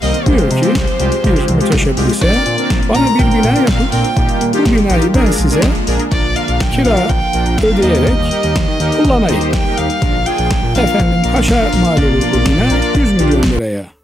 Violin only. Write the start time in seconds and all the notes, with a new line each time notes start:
0.02 D#5
0.26 C5
2.21 D5
2.95 A#5
3.19 G5
3.68 F5
3.92 G5
6.12 D5
6.36 F5
6.60 G5
6.85 F5
7.09 G5
7.58 F5
7.82 D#5
9.53 G5
9.78 F5
10.27 G5
10.75 F5
11.48 F5
11.97 D5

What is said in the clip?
Diyor ki bir müteşebbise bana bir bina yapın. Bu binayı ben size kira ödeyerek kullanayım. Efendim kaça mal olur bu bina? 100 milyon liraya